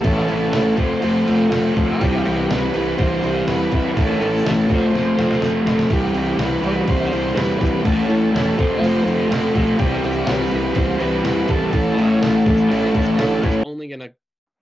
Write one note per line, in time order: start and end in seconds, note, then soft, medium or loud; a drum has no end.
0.00 0.26 A2 loud
0.00 0.27 E3 loud
0.00 0.28 A3 loud
0.00 0.48 A4 loud
0.00 crash medium
0.04 0.22 A1 loud
0.04 0.28 C#4 loud
0.04 0.79 E4 medium
0.04 0.29 E4 loud
0.04 0.79 A4 medium
0.04 0.79 C#5 medium
0.04 kick loud
0.28 0.47 A1 medium
0.28 0.51 A2 medium
0.28 0.51 E3 medium
0.28 0.52 A3 loud
0.28 0.53 C#4 loud
0.28 0.53 E4 medium
0.28 crash medium
0.49 0.76 A2 medium
0.49 0.75 E3 medium
0.49 0.77 A4 medium
0.49 crash loud
0.53 0.72 A1 medium
0.53 0.75 A3 medium
0.53 0.77 C#4 medium
0.53 0.78 E4 medium
0.53 snare loud
0.75 0.96 F1 medium
0.75 0.99 F3 loud
0.75 1.00 A3 loud
0.75 1.01 C4 loud
0.75 1.02 F4 loud
0.75 1.46 C5 medium
0.75 kick loud
0.75 crash medium
0.79 1.99 F4 medium
0.79 2.00 A4 medium
0.79 2.00 C5 medium
1.00 1.21 F1 loud
1.00 1.24 F3 medium
1.00 1.25 A3 loud
1.00 1.26 C4 loud
1.00 1.26 F4 loud
1.00 crash medium
1.25 1.46 F1 medium
1.25 1.49 F3 medium
1.25 1.50 A3 loud
1.25 1.51 C4 loud
1.25 1.51 F4 medium
1.25 crash medium
1.50 1.71 F1 loud
1.50 1.74 F3 medium
1.50 1.75 A3 loud
1.50 1.75 C4 loud
1.50 1.76 F4 loud
1.50 snare loud
1.50 crash loud
1.75 1.94 F1 loud
1.75 1.99 F3 medium
1.75 2.00 A3 medium
1.75 2.00 C4 medium
1.75 2.00 F4 loud
1.75 kick medium
1.75 crash medium
2.00 2.19 C2 loud
2.00 2.22 C3 loud
2.00 2.24 E3 loud
2.00 2.24 G3 loud
2.00 2.24 C4 loud
2.00 3.94 C4 medium
2.00 3.93 E4 medium
2.00 2.25 E4 loud
2.00 2.51 G4 medium
2.00 3.94 G4 medium
2.00 kick loud
2.00 crash medium
2.24 2.44 C2 medium
2.24 2.48 C3 loud
2.24 2.48 E3 loud
2.24 2.49 G3 medium
2.24 2.50 C4 loud
2.24 2.51 E4 loud
2.24 crash medium
2.49 2.68 C2 loud
2.49 2.71 C3 medium
2.49 2.72 E3 medium
2.49 2.73 G3 loud
2.49 2.74 C4 medium
2.49 2.75 E4 medium
2.49 2.95 B4 loud
2.49 snare loud
2.49 crash medium
2.73 2.92 C2 medium
2.73 2.96 C3 loud
2.73 2.97 E3 loud
2.73 2.98 G3 loud
2.73 2.99 C4 loud
2.73 2.99 E4 loud
2.73 crash medium
2.98 3.17 C2 loud
2.98 3.20 C3 loud
2.98 3.21 E3 loud
2.98 3.22 G3 loud
2.98 3.23 C4 loud
2.98 3.23 E4 loud
2.98 3.44 C5 loud
2.98 kick loud
2.98 crash medium
3.22 3.41 C2 medium
3.22 3.45 C3 medium
3.22 3.46 E3 loud
3.22 3.46 G3 loud
3.22 3.47 C4 loud
3.22 3.48 E4 loud
3.22 crash medium
3.46 3.65 E2 loud
3.46 3.70 C3 medium
3.46 3.70 E3 loud
3.46 3.71 G3 loud
3.46 3.72 C4 loud
3.46 3.73 E4 loud
3.46 3.93 B4 loud
3.46 snare loud
3.46 crash medium
3.71 3.90 G1 medium
3.71 3.94 C3 medium
3.71 3.93 E3 medium
3.71 3.95 G3 loud
3.71 3.96 C4 loud
3.71 3.96 E4 loud
3.71 kick medium
3.71 crash medium
3.94 4.14 A1 loud
3.94 4.18 A2 loud
3.94 4.19 E3 loud
3.94 4.19 A3 loud
3.94 4.20 C#4 loud
3.94 4.20 E4 loud
3.94 4.70 E4 medium
3.94 kick loud
3.94 crash loud
3.99 4.47 A4 loud
3.99 4.69 A4 medium
3.99 4.71 C#5 medium
4.19 4.39 A1 medium
4.19 4.43 A2 medium
4.19 4.44 E3 loud
4.19 4.45 A3 medium
4.19 4.45 C#4 medium
4.19 4.46 E4 loud
4.19 crash medium
4.45 4.63 A1 loud
4.45 4.68 A2 medium
4.45 4.67 E3 medium
4.45 4.67 A3 loud
4.45 4.69 C#4 medium
4.45 4.69 E4 loud
4.45 4.72 A4 medium
4.45 snare loud
4.45 crash medium
4.67 4.87 F1 medium
4.67 4.90 F3 loud
4.67 4.92 A3 loud
4.67 4.92 C4 loud
4.67 5.88 F4 medium
4.67 4.93 F4 loud
4.67 5.89 A4 medium
4.67 5.89 C5 medium
4.67 kick loud
4.67 crash medium
4.74 5.41 C5 loud
4.91 5.11 F1 loud
4.91 5.15 F3 loud
4.91 5.17 A3 loud
4.91 5.17 C4 loud
4.91 5.18 F4 loud
4.91 snare medium
5.16 5.35 F1 medium
5.16 5.39 F3 medium
5.16 5.40 A3 medium
5.16 5.41 C4 loud
5.16 5.41 F4 loud
5.16 snare medium
5.31 snare medium
5.41 5.59 F1 medium
5.41 5.63 F3 medium
5.41 5.64 A3 loud
5.41 5.64 C4 loud
5.41 5.66 F4 loud
5.41 snare medium
5.64 5.83 F1 loud
5.64 5.89 F3 medium
5.64 5.89 A3 medium
5.64 5.89 C4 medium
5.64 5.90 F4 medium
5.64 snare loud
5.79 snare medium
5.89 6.08 C2 medium
5.89 6.13 C3 loud
5.89 6.14 E3 loud
5.89 6.15 G3 loud
5.89 6.16 C4 loud
5.89 7.81 E4 medium
5.89 6.16 E4 loud
5.89 7.82 G4 medium
5.89 kick loud
5.89 crash medium
5.93 7.83 C4 medium
5.93 6.42 G4 medium
6.13 6.32 C2 medium
6.13 6.36 C3 medium
6.13 6.36 E3 medium
6.13 6.37 G3 medium
6.13 6.38 C4 loud
6.13 6.39 E4 loud
6.13 crash medium
6.37 6.56 C2 loud
6.37 6.59 C3 medium
6.37 6.61 E3 medium
6.37 6.61 G3 medium
6.37 6.62 C4 loud
6.37 6.62 E4 medium
6.37 6.90 B4 medium
6.37 snare loud
6.37 crash medium
6.61 6.80 C2 medium
6.61 6.84 C3 loud
6.61 6.85 E3 medium
6.61 6.85 G3 loud
6.61 6.85 C4 loud
6.61 6.86 E4 loud
6.61 crash medium
6.85 7.06 C2 medium
6.85 7.09 C3 loud
6.85 7.10 E3 loud
6.85 7.11 G3 loud
6.85 7.11 C4 loud
6.85 7.11 E4 loud
6.85 kick loud
6.85 crash medium
6.89 7.39 C5 loud
7.10 7.30 C2 medium
7.10 7.32 C3 medium
7.10 7.33 E3 loud
7.10 7.34 G3 medium
7.10 7.35 C4 medium
7.10 7.35 E4 loud
7.10 crash medium
7.26 snare soft
7.34 7.54 E2 loud
7.34 7.58 C3 medium
7.34 7.59 E3 medium
7.34 7.58 G3 medium
7.34 7.59 C4 loud
7.34 7.60 E4 medium
7.34 7.82 B4 loud
7.34 snare loud
7.34 crash medium
7.59 7.79 G#1 loud
7.59 7.82 C3 medium
7.59 7.82 E3 medium
7.59 7.83 G3 medium
7.59 7.84 C4 medium
7.59 7.84 E4 loud
7.59 kick loud
7.59 crash medium
7.82 8.03 A1 loud
7.82 8.05 A2 loud
7.82 8.05 E3 loud
7.82 8.07 A3 loud
7.82 8.07 C#4 loud
7.82 8.57 E4 medium
7.82 8.08 E4 loud
7.82 8.57 A4 medium
7.82 8.58 C#5 medium
7.82 kick loud
7.82 crash loud
7.86 8.33 A4 medium
8.06 8.27 A1 loud
8.06 8.31 A2 medium
8.06 8.31 E3 medium
8.06 8.32 A3 loud
8.06 8.33 C#4 loud
8.06 8.34 E4 loud
8.10 crash medium
8.32 8.51 E1 loud
8.32 8.56 A2 medium
8.32 8.56 E3 medium
8.32 8.56 A3 medium
8.32 8.57 C#4 loud
8.32 8.58 E4 loud
8.32 8.59 A4 medium
8.32 crash medium
8.36 snare loud
8.57 8.76 F1 medium
8.57 8.79 F3 loud
8.57 8.79 A3 loud
8.57 8.80 C4 loud
8.57 9.77 F4 medium
8.57 8.81 F4 loud
8.57 9.78 A4 medium
8.57 9.78 C5 medium
8.57 9.28 C5 medium
8.57 kick loud
8.57 crash medium
8.80 8.99 F1 loud
8.80 9.03 F3 loud
8.80 9.04 A3 loud
8.80 9.05 C4 loud
8.80 9.05 F4 loud
8.84 crash medium
9.04 9.23 F1 medium
9.04 9.27 F3 medium
9.04 9.28 A3 loud
9.04 9.29 C4 loud
9.04 9.29 F4 loud
9.04 crash medium
9.28 9.48 F1 loud
9.28 9.52 F3 medium
9.28 9.53 A3 medium
9.28 9.54 C4 loud
9.28 9.54 F4 loud
9.28 crash loud
9.32 snare loud
9.53 9.73 B1 medium
9.53 9.77 F3 medium
9.53 9.78 A3 medium
9.53 9.78 C4 medium
9.53 9.78 F4 loud
9.53 kick medium
9.53 crash medium
9.77 9.97 C2 loud
9.77 10.01 C3 loud
9.77 10.03 E3 loud
9.77 10.02 G3 loud
9.77 11.70 C4 medium
9.77 10.03 C4 loud
9.77 11.68 E4 medium
9.77 11.69 G4 medium
9.77 10.29 G4 medium
9.77 kick loud
9.77 crash medium
9.81 10.05 E4 loud
10.02 10.21 C2 medium
10.02 10.25 C3 medium
10.02 10.27 E3 medium
10.02 10.27 G3 medium
10.02 10.27 C4 medium
10.02 10.29 E4 loud
10.02 crash medium
10.26 10.46 C2 medium
10.26 10.49 C3 medium
10.26 10.50 E3 medium
10.26 10.51 G3 medium
10.26 10.51 C4 loud
10.26 10.52 E4 loud
10.26 10.78 B4 medium
10.26 snare loud
10.26 crash medium
10.50 10.70 C2 medium
10.50 10.73 C3 loud
10.50 10.75 E3 loud
10.50 10.75 G3 loud
10.50 10.75 C4 loud
10.50 10.76 E4 loud
10.50 crash medium
10.74 10.94 C2 loud
10.74 10.96 C3 loud
10.74 10.98 E3 loud
10.74 10.98 G3 loud
10.74 10.99 C4 loud
10.74 11.00 E4 loud
10.74 11.01 C5 loud
10.74 kick loud
10.74 crash medium
10.98 11.18 C2 medium
10.98 11.22 C3 medium
10.98 11.23 E3 loud
10.98 11.23 G3 medium
10.98 11.24 C4 loud
10.98 11.25 E4 loud
10.98 11.51 B4 loud
10.98 crash medium
11.23 11.42 E2 loud
11.23 11.46 C3 medium
11.23 11.47 E3 medium
11.23 11.47 G3 medium
11.23 11.48 C4 medium
11.23 11.49 E4 loud
11.23 snare loud
11.23 crash medium
11.47 11.67 G#1 medium
11.47 11.71 C3 medium
11.47 11.72 E3 medium
11.47 11.72 G3 medium
11.47 11.72 C4 medium
11.47 11.74 E4 medium
11.47 12.06 A4 loud
11.47 kick loud
11.47 crash medium
11.72 11.91 A1 loud
11.72 11.95 A2 loud
11.72 11.97 E3 loud
11.72 11.97 A3 loud
11.72 11.98 C#4 loud
11.72 12.45 E4 medium
11.72 11.99 E4 loud
11.72 kick loud
11.72 crash medium
11.76 12.46 A4 medium
11.76 12.47 C#5 medium
11.96 12.15 A1 medium
11.96 12.19 A2 medium
11.96 12.21 E3 loud
11.96 12.21 A3 medium
11.96 12.22 C#4 medium
11.96 12.22 E4 medium
11.96 crash medium
12.07 12.21 C#5 loud
12.20 12.40 A1 loud
12.20 12.44 A2 medium
12.20 12.45 E3 medium
12.20 12.45 A3 medium
12.20 12.46 C#4 medium
12.20 12.46 E4 medium
12.20 12.46 A4 loud
12.20 snare loud
12.20 crash medium
12.45 12.64 A1 loud
12.45 12.68 A2 loud
12.45 12.69 E3 loud
12.45 12.69 A3 loud
12.45 12.70 C#4 loud
12.45 13.63 E4 medium
12.45 12.71 E4 loud
12.45 13.63 A4 medium
12.45 13.40 A4 medium
12.45 13.63 C#5 medium
12.45 kick loud
12.45 crash medium
12.70 12.88 A1 medium
12.70 12.92 A2 loud
12.70 12.94 E3 loud
12.70 12.94 A3 loud
12.70 12.95 C#4 loud
12.70 12.96 E4 loud
12.70 crash medium
12.94 13.13 A1 medium
12.94 13.17 A2 medium
12.94 13.18 E3 medium
12.94 13.19 A3 loud
12.94 13.19 C#4 loud
12.94 13.20 E4 loud
12.94 kick loud
12.94 crash medium
13.18 13.36 A1 loud
13.18 13.41 A2 medium
13.18 13.42 E3 medium
13.18 13.43 A3 medium
13.18 13.43 C#4 loud
13.18 13.44 E4 loud
13.18 snare loud
13.18 crash medium
13.42 13.61 A1 loud
13.42 13.63 A2 medium
13.42 13.63 E3 medium
13.42 13.63 A3 medium
13.42 13.63 C#4 medium
13.42 13.63 E4 loud
13.42 kick medium
13.42 crash medium